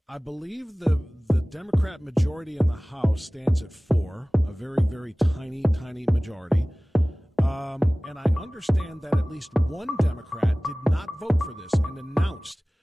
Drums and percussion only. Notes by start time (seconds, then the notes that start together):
0.86 kick
1.30 kick
1.73 kick
2.17 kick
2.60 kick
3.04 kick
3.47 kick
3.91 kick
4.34 kick
4.78 kick
5.21 kick
5.65 kick
6.08 kick
6.52 kick
6.95 kick
7.39 kick
7.82 kick
8.04 high woodblock
8.26 kick
8.36 high woodblock
8.69 kick
8.80 high woodblock
9.12 kick, high woodblock
9.56 kick, high woodblock
9.89 high woodblock
9.99 kick
10.32 high woodblock
10.43 kick
10.65 high woodblock
10.86 kick
11.08 high woodblock
11.30 kick
11.41 high woodblock
11.73 kick
11.84 high woodblock
12.17 kick, high woodblock